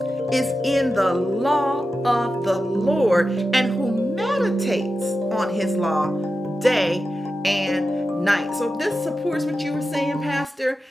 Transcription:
0.00 0.12 C3 medium
0.00 0.17 D5 medium
0.09 0.27 C5 medium
0.19 0.38 A#4 medium
0.28 1.60 C3 medium
0.28 0.48 C5 medium
0.28 0.70 F5 medium
0.39 0.58 D5 medium
0.50 0.68 C5 medium
0.60 0.79 A#4 medium
0.70 0.89 C5 medium
0.81 1.00 A#4 medium
0.91 1.32 C4 medium
0.91 1.10 C5 medium
1.01 1.20 A#4 medium
1.11 1.31 G4 medium
1.21 1.40 F4 medium
1.32 1.51 G4 medium
1.42 1.61 F4 medium
1.52 1.71 G4 medium
1.52 1.93 F5 medium
1.62 1.81 F4 medium
1.73 1.91 G4 medium
1.83 2.02 F4 medium
1.93 2.59 C3 medium
1.93 2.13 G4 medium
2.04 2.23 F4 medium
2.14 2.33 G4 medium
2.14 2.55 A#5 medium
2.24 2.43 F4 medium
2.34 2.54 G4 medium
2.45 2.64 F4 medium
2.55 2.74 G4 medium
2.65 2.84 F4 medium
2.75 3.08 G3 medium
2.96 3.57 C5 medium
3.16 3.36 G3 medium
3.37 3.56 G3 medium
3.37 3.98 D5 medium
3.57 4.23 G3 medium
3.78 3.96 C5 medium
3.98 4.39 C5 medium
4.19 4.80 A#4 medium
4.38 5.38 G3 medium
4.38 4.80 F4 medium
4.60 5.21 G4 medium
4.81 5.43 G5 medium
5.02 5.43 C5 medium
5.22 5.84 D5 medium
5.62 5.95 G3 medium
5.62 6.04 F4 medium
6.03 6.37 D3 medium
6.03 6.45 D4 medium
6.24 6.85 G5 medium
6.45 6.78 D3 medium
6.65 7.07 D4 medium
6.65 7.27 A#5 medium
6.86 7.68 D3 medium
7.05 7.24 G5 medium
7.25 7.67 G5 medium
7.47 8.09 F5 medium
7.67 8.67 D4 loud
7.67 8.09 C5 medium
7.88 8.50 D5 medium
8.09 8.71 D6 medium
8.30 8.71 G5 medium
8.49 9.12 A#5 medium
8.91 9.25 D3 medium
8.91 9.32 C5 medium
9.32 9.66 D#3 medium
9.32 9.74 D4 medium
9.54 10.15 G5 medium
9.74 10.07 D#3 medium
9.95 10.36 D4 medium
9.95 10.45 A#5 medium
10.15 10.45 D#3 medium
10.36 10.45 G5 medium

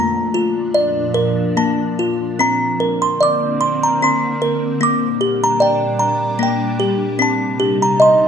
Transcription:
0.00 2.37 A#2 medium
0.00 2.37 F3 medium
0.00 1.56 A#3 medium
0.00 2.37 D4 medium
0.00 1.95 A#5 medium
0.34 1.98 F4 medium
0.74 2.40 D5 medium
1.14 2.40 A#4 medium
1.57 2.40 A#3 medium
1.57 2.43 A5 medium
1.99 2.41 F4 medium
2.39 4.79 D3 medium
2.39 4.80 A#3 medium
2.39 4.01 C4 medium
2.39 4.80 C4 medium
2.39 2.98 A#5 medium
2.80 4.41 A#4 medium
3.02 3.23 C6 medium
3.21 4.81 D5 medium
3.21 3.85 D6 medium
3.61 4.03 C6 medium
3.83 4.04 A#5 medium
4.02 4.82 C4 medium
4.02 4.85 C6 medium
4.42 4.82 A#4 medium
4.81 7.18 A#2 medium
4.81 8.27 G3 medium
4.81 6.38 A#3 medium
4.81 7.18 D4 medium
4.81 5.38 D6 medium
5.21 6.78 G4 medium
5.44 5.61 A#5 medium
5.60 7.20 D5 medium
5.60 6.37 G5 medium
5.99 7.20 A#5 medium
6.39 7.20 A#3 medium
6.39 6.98 G5 medium
6.80 7.20 G4 medium
7.19 8.27 C3 medium
7.19 8.27 C4 medium
7.19 8.27 D#4 medium
7.19 7.77 A5 medium
7.60 8.27 G4 medium
7.82 8.02 A#5 medium
8.00 8.27 D#5 medium
8.00 8.27 C6 medium

